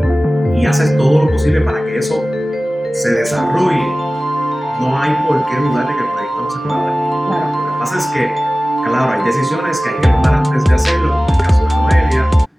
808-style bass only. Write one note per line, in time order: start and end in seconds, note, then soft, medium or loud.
0.03 0.23 D2 loud
0.24 0.46 D3 loud
0.45 0.65 E2 loud
0.66 1.26 D3 loud
1.28 1.48 D2 loud
1.49 1.69 D2 loud
10.03 10.23 D2 loud
10.24 10.64 D3 loud
10.66 11.26 D2 loud
11.28 11.48 F2 loud
11.49 11.89 D2 loud
11.91 12.31 D2 loud
12.33 12.46 D2 loud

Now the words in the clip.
y haces todo lo posible para que eso se desarrolle, no hay por qué dudar de que el proyecto no se pueda dar. Claro. Lo que pasa es que, claro, hay decisiones que hay que tomar antes de hacerlo, como en el caso de Noelia,